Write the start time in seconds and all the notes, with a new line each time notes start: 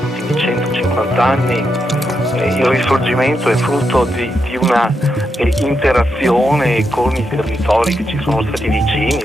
Already playing: B2 F#3 D4 B4 F#5
0.03 B2
0.30 D3 B4
0.43 F#3
0.57 B2
0.70 B2
0.83 F#2 D5
1.11 B2 E5
1.24 F#2
1.38 B2
1.51 B2
1.65 B2 D5
1.92 D3
2.05 F#3
2.19 B2 E5
2.32 B2
2.46 F#2
2.73 B2 D5
2.87 F#2
3.00 B2
3.14 B2
3.27 B2
3.54 B2
3.68 B2
3.81 B2
3.95 D2
4.08 F#2
4.35 D2 D3
4.58 A3
4.62 F#3 E4
4.76 A3
4.88 D3 C5
5.03 D3
5.17 A2
5.43 D2 D5
5.57 A2
5.70 D3
5.84 D2
5.97 D2 C5
6.24 F#3 F#5
6.38 A3
6.51 D3 A5
6.65 D3
6.78 A2
7.05 D2
7.19 A2
7.32 D3 D5
7.46 D2
7.59 D2 C5
7.86 F#3
8.00 A3
8.13 D3
8.27 D3
8.40 A2
8.67 D2 G5
8.81 A2
8.94 D3 F#5
9.08 D2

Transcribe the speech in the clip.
ultimi 150 anni, il risorgimento è frutto di, di una eh, interazione con i territori che ci sono stati vicini,